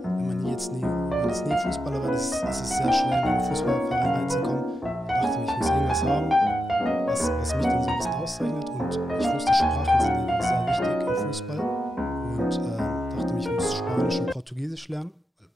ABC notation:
X:1
M:4/4
L:1/8
Q:"Swing" 1/4=151
K:F#
V:1 name="Upright piano"
z4 z =d ^d e | =e G B d e f =g ^e | f A c f e B z2 | =e f g =a =g ^g ^e =g |
f e d c B d f a | g4 z d e =g | g =g f e f e d B- | B4 z4 |
[K:Db] z3 B A =A B c |]
V:2 name="Upright piano"
F,,2 [F,G,A,E] z [C,,E,]2 [F,G,A,E] z | C,,2 [B,C=E] z =C,,2 [_B,=C=DE] z | [B,,,D,]2 [A,B,CDE] z F,,,2 [A,B,CDE] z | A,,,2 [G,A,C] z [D,,=G,]2 [G,B,CD] z |
G,,2 [F,G,A,B,C] z D,,2 [F,G,A,B,C] z | A,,,2 [G,A,=D] z [E,,,E,,]2 [G,A,D] z | D,,2 [F,G,CDE] z A,,,2 [F,G,CDE] z | G,,2 [G,A,B,F] z C,,2 [E,B,CD] z |
[K:Db] D,,2 [F,CDE] z A,,,2 [F,CDE] z |]